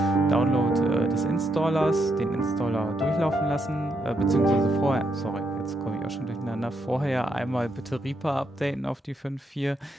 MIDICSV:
0, 0, Header, 1, 2, 480
1, 0, Start_track
1, 0, Key_signature, -2, "minor"
1, 0, Tempo, 1100917
1, 784, Tempo, 1202405
1, 1264, Tempo, 1301518
1, 1746, Time_signature, 4, 2, 24, 8
1, 3387, End_track
2, 0, Start_track
2, 0, Title_t, "Grand piano"
2, 0, Program_c, 0, 0
2, 0, Control_c, 0, 64, 127
2, 0, Note_on_c, 0, 43, 51
2, 0, Note_on_c, 0, 70, 50
2, 0, Note_on_c, 0, 74, 50
2, 0, Note_on_c, 0, 79, 81
2, 66, Note_on_c, 0, 50, 39
2, 305, Note_on_c, 0, 58, 41
2, 787, Note_on_c, 0, 67, 39
2, 1004, Note_off_c, 0, 50, 0
2, 1019, Note_on_c, 0, 62, 34
2, 1247, Note_off_c, 0, 79, 0
2, 1248, Note_off_c, 0, 70, 0
2, 1250, Note_off_c, 0, 74, 0
2, 1252, Note_off_c, 0, 58, 0
2, 1266, Note_on_c, 0, 76, 38
2, 1375, Note_off_c, 0, 76, 0
2, 1384, Note_on_c, 0, 77, 37
2, 1691, Note_off_c, 0, 43, 0
2, 1697, Note_on_c, 0, 43, 31
2, 1717, Note_on_c, 0, 50, 25
2, 1731, Note_off_c, 0, 62, 0
2, 1731, Note_off_c, 0, 77, 0
2, 1732, Note_off_c, 0, 67, 0
2, 1736, Note_on_c, 0, 58, 25
2, 1751, Control_c, 0, 64, 0
2, 1756, Note_on_c, 0, 67, 24
2, 1776, Note_on_c, 0, 74, 26
2, 1795, Note_on_c, 0, 79, 33
2, 1805, Control_c, 0, 64, 127
2, 2899, Note_off_c, 0, 43, 0
2, 2919, Note_off_c, 0, 50, 0
2, 2938, Note_off_c, 0, 58, 0
2, 2958, Note_off_c, 0, 67, 0
2, 2978, Note_off_c, 0, 74, 0
2, 2997, Note_off_c, 0, 79, 0
2, 3387, End_track
0, 0, End_of_file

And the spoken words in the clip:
Download äh, des Installers, den Installer durchlaufen lassen, äh, beziehungsweise vorher, sorry, jetzt komme ich auch schon durcheinander, vorher einmal bitte Reaper updaten auf die 5.4,